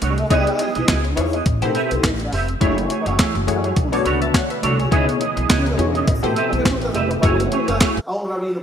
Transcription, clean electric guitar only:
0.01 0.22 A3 medium
0.01 0.18 D4 medium
0.01 0.17 F#4 medium
0.01 0.16 C#5 medium
0.18 muted clean electric guitar stroke soft
0.30 0.51 B3 loud
0.30 0.47 E4 medium
0.30 0.46 G#4 loud
0.30 0.46 D#5 loud
0.47 muted clean electric guitar stroke medium
0.59 0.76 B3 medium
0.59 0.75 E4 medium
0.59 0.75 G#4 medium
0.59 0.74 D#5 medium
0.75 0.86 B3 soft
0.75 0.87 E4 medium
0.75 0.88 G#4 medium
0.75 0.88 D#5 medium
0.88 1.08 B3 medium
0.88 1.04 E4 medium
0.88 1.04 G#4 medium
0.88 1.03 D#5 medium
1.04 muted clean electric guitar stroke medium
1.17 muted clean electric guitar stroke soft
1.33 1.46 B3 medium
1.33 1.46 E4 medium
1.33 1.47 G#4 medium
1.33 1.47 D#5 medium
1.46 muted clean electric guitar stroke soft
1.62 1.73 C4 medium
1.62 1.74 G4 medium
1.62 1.75 B4 medium
1.62 1.75 F#5 medium
1.75 1.95 C4 medium
1.75 1.91 G4 loud
1.75 1.91 B4 medium
1.75 1.90 E5 loud
1.91 muted clean electric guitar stroke medium
2.20 muted clean electric guitar stroke soft
2.32 2.53 C4 medium
2.32 2.48 G4 medium
2.32 2.48 B4 medium
2.32 2.47 E5 loud
2.48 muted clean electric guitar stroke medium
2.60 2.81 A3 loud
2.60 2.78 E4 medium
2.60 2.77 G#4 medium
2.60 2.76 C#5 medium
2.77 muted clean electric guitar stroke soft
2.90 3.06 A3 medium
2.90 3.06 E4 medium
2.90 3.05 G#4 medium
2.90 3.04 C#5 medium
3.05 3.17 A3 medium
3.05 3.18 E4 medium
3.05 3.18 G#4 medium
3.05 3.19 C#5 medium
3.18 3.39 A3 medium
3.18 3.35 E4 medium
3.18 3.34 G#4 medium
3.18 3.34 C#5 medium
3.35 muted clean electric guitar stroke medium
3.47 muted clean electric guitar stroke medium
3.63 3.75 A3 medium
3.63 3.76 E4 medium
3.63 3.76 G#4 medium
3.63 3.76 C#5 medium
3.76 muted clean electric guitar stroke soft
3.92 4.04 A3 soft
3.92 4.04 D4 medium
3.92 4.05 F#4 medium
3.92 4.06 D5 medium
4.05 4.25 A3 medium
4.05 4.21 D4 medium
4.05 4.20 F#4 loud
4.05 4.20 C#5 loud
4.21 muted clean electric guitar stroke medium
4.50 muted clean electric guitar stroke soft
4.62 4.83 A3 medium
4.62 4.79 D4 medium
4.62 4.79 F#4 medium
4.62 4.78 C#5 loud
4.79 muted clean electric guitar stroke medium
4.91 5.12 B3 medium
4.91 5.08 E4 loud
4.91 5.07 G#4 loud
4.91 5.06 D#5 loud
5.07 muted clean electric guitar stroke soft
5.20 5.37 B3 medium
5.20 5.36 E4 medium
5.20 5.35 G#4 medium
5.20 5.35 D#5 medium
5.36 5.47 B3 medium
5.36 5.48 E4 medium
5.36 5.49 G#4 medium
5.36 5.49 D#5 medium
5.49 5.70 B3 medium
5.49 5.66 E4 medium
5.49 5.65 G#4 medium
5.49 5.64 D#5 medium
5.66 muted clean electric guitar stroke soft
5.78 muted clean electric guitar stroke soft
5.94 6.06 B3 medium
5.94 6.07 E4 medium
5.94 6.07 G#4 medium
5.94 6.08 D#5 medium
6.07 muted clean electric guitar stroke soft
6.23 6.34 C4 medium
6.23 6.35 G4 medium
6.23 6.36 B4 medium
6.23 6.36 F#5 medium
6.36 6.56 C4 medium
6.36 6.52 G4 medium
6.36 6.52 B4 medium
6.36 6.51 E5 loud
6.52 muted clean electric guitar stroke medium
6.81 muted clean electric guitar stroke medium
6.94 7.14 C4 medium
6.94 7.10 G4 loud
6.94 7.09 B4 medium
6.94 7.08 E5 loud
7.10 muted clean electric guitar stroke soft
7.22 7.43 A3 medium
7.22 7.39 E4 medium
7.22 7.38 G#4 medium
7.22 7.37 C#5 loud
7.39 muted clean electric guitar stroke soft
7.51 7.68 A3 medium
7.51 7.68 E4 medium
7.51 7.67 G#4 medium
7.51 7.66 C#5 medium
7.67 7.79 A3 medium
7.67 7.79 E4 medium
7.67 7.80 G#4 medium
7.67 7.81 C#5 medium
7.80 8.01 A3 medium
7.80 7.96 E4 medium
7.80 7.96 G#4 medium
7.80 7.95 C#5 medium
7.96 muted clean electric guitar stroke medium

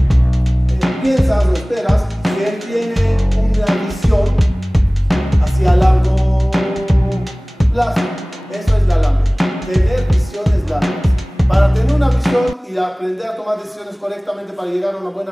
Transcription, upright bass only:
0.10 0.71 B1 loud
1.04 muted upright bass stroke soft
1.18 1.49 B1 loud
1.89 2.19 A1 medium
2.96 3.57 F#1 loud
3.90 muted upright bass stroke soft
4.04 4.34 F#1 loud
4.38 4.69 F#2 loud
4.75 5.05 F#1 loud
5.10 5.41 C#2 medium
5.46 5.77 C2 medium
5.82 6.43 B1 loud
6.75 muted upright bass stroke soft
6.90 7.20 B1 medium
7.60 7.91 A1 medium
8.67 9.29 F#1 loud
9.61 muted upright bass stroke soft
9.76 10.06 F#1 medium
10.46 10.77 F#1 medium
11.39 11.51 C2 medium
11.53 12.14 B1 loud
12.47 muted upright bass stroke soft

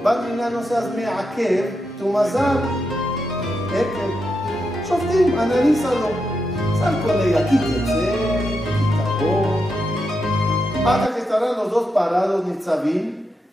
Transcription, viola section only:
0.00 0.22 C#4 soft
0.21 0.47 C4 soft
0.48 0.74 C4 soft
0.75 1.01 C4 soft
1.02 1.27 C4 soft
1.29 1.55 C4 medium
1.56 1.81 C4 soft
1.82 2.08 C4 soft
2.09 2.35 C4 soft
2.37 2.45 C4 medium
2.63 2.71 C4 medium
2.89 2.97 C4 medium
3.16 3.24 C4 medium
3.43 3.51 E4 medium
3.69 3.77 E4 medium
3.96 4.04 E4 medium
4.23 4.31 E4 medium
4.48 4.56 F4 medium
4.74 4.82 F4 medium
5.00 5.08 F4 medium
5.26 5.34 F4 medium
5.52 5.60 F4 medium
5.78 5.86 F4 medium
6.04 6.12 F4 medium
6.30 6.38 F4 medium
6.56 6.64 D#4 medium
6.82 6.90 D#4 medium
7.08 7.16 D#4 medium
7.34 7.42 D#4 medium
7.60 7.68 G4 medium
7.87 7.95 G4 medium
8.14 8.22 G4 medium
8.39 8.47 G4 medium
8.65 8.73 D#4 medium
8.92 9.00 D#4 medium
9.18 9.26 D#4 medium
9.44 9.52 D#4 medium
9.70 9.78 D#4 medium
9.95 10.03 D#4 medium
10.21 10.29 D#4 medium
10.47 10.55 D#4 medium
10.73 10.81 C4 medium
10.99 11.06 C4 medium

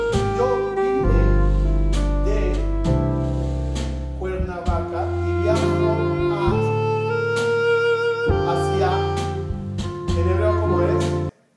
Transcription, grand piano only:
0.00 1.03 F3 soft
0.00 1.05 G#3 soft
0.00 1.04 A#3 soft
0.00 1.04 D#4 soft
0.00 1.06 C5 soft
0.99 2.83 D3 soft
0.99 2.84 G3 soft
1.03 2.87 F3 soft
1.03 2.85 C4 soft
1.09 2.88 A#4 soft
2.85 4.66 E3 soft
2.85 4.66 A3 soft
2.85 4.67 D4 soft
2.85 4.67 G4 soft
2.85 4.67 C5 soft
5.49 8.24 D3 soft
5.49 8.26 G3 soft
5.55 8.26 C4 soft
5.55 8.27 F4 soft
5.60 8.25 G4 soft
8.26 10.08 D3 soft
8.26 10.09 C4 soft
8.26 10.09 F4 soft
8.26 10.08 G4 soft
8.26 10.09 A4 soft
10.65 11.29 D3 soft
10.65 11.29 G3 soft
10.72 11.29 C4 soft
10.72 11.29 F4 soft
10.77 11.29 A4 soft

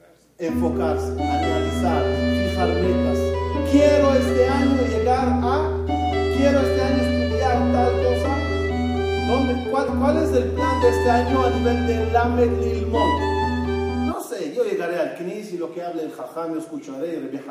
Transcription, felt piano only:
0.49 0.65 B3 medium
0.73 1.06 G4 medium
1.19 1.36 D4 medium
1.43 1.60 G4 medium
1.67 1.83 B3 medium
1.91 2.07 G4 medium
2.14 2.47 B3 medium
2.61 2.78 A4 medium
2.84 3.00 B3 medium
3.08 3.41 G4 medium
3.55 3.71 D4 medium
3.78 3.95 G4 medium
4.02 4.19 B3 medium
4.25 4.42 G4 medium
4.48 4.82 B3 medium
4.95 5.12 A4 medium
5.19 5.36 B3 medium
5.42 5.76 G4 medium
5.88 6.06 D4 medium
6.11 6.29 G4 medium
6.35 6.52 B3 medium
6.59 6.76 G4 medium
6.83 7.17 B3 medium
7.31 7.47 A4 medium
7.54 7.71 B3 medium
7.78 8.11 G4 medium
8.24 8.41 D4 medium
8.48 8.64 G4 medium
8.70 8.88 B3 medium
8.94 9.11 G4 medium
9.18 9.52 B3 medium
9.65 9.82 A4 medium
9.88 10.05 B3 medium
10.12 10.46 G4 medium
10.58 10.76 D4 medium
10.82 10.99 G4 medium
11.06 11.23 B3 medium
11.29 11.46 G4 medium
11.52 11.86 B3 medium
12.00 12.17 A4 medium
12.24 12.41 B3 medium
12.47 12.81 G4 medium
12.95 13.11 D4 medium
13.19 13.35 G4 medium
13.42 13.58 B3 medium
13.65 13.82 G4 medium
13.89 14.14 B3 medium

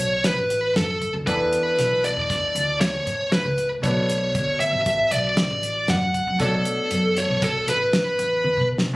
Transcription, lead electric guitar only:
0.00 0.26 C#5 medium
0.25 0.72 B4 medium
0.76 1.12 A4 medium
1.27 2.06 B4 medium
2.04 2.80 D5 medium
2.81 3.28 C#5 medium
3.33 3.68 B4 medium
3.84 4.60 C#5 medium
4.60 5.12 E5 medium
5.12 5.91 D5 medium
5.90 6.42 F#5 medium
6.40 7.19 A4 medium
7.18 7.43 C#5 medium
7.44 7.69 A4 medium
7.69 8.67 B4 medium

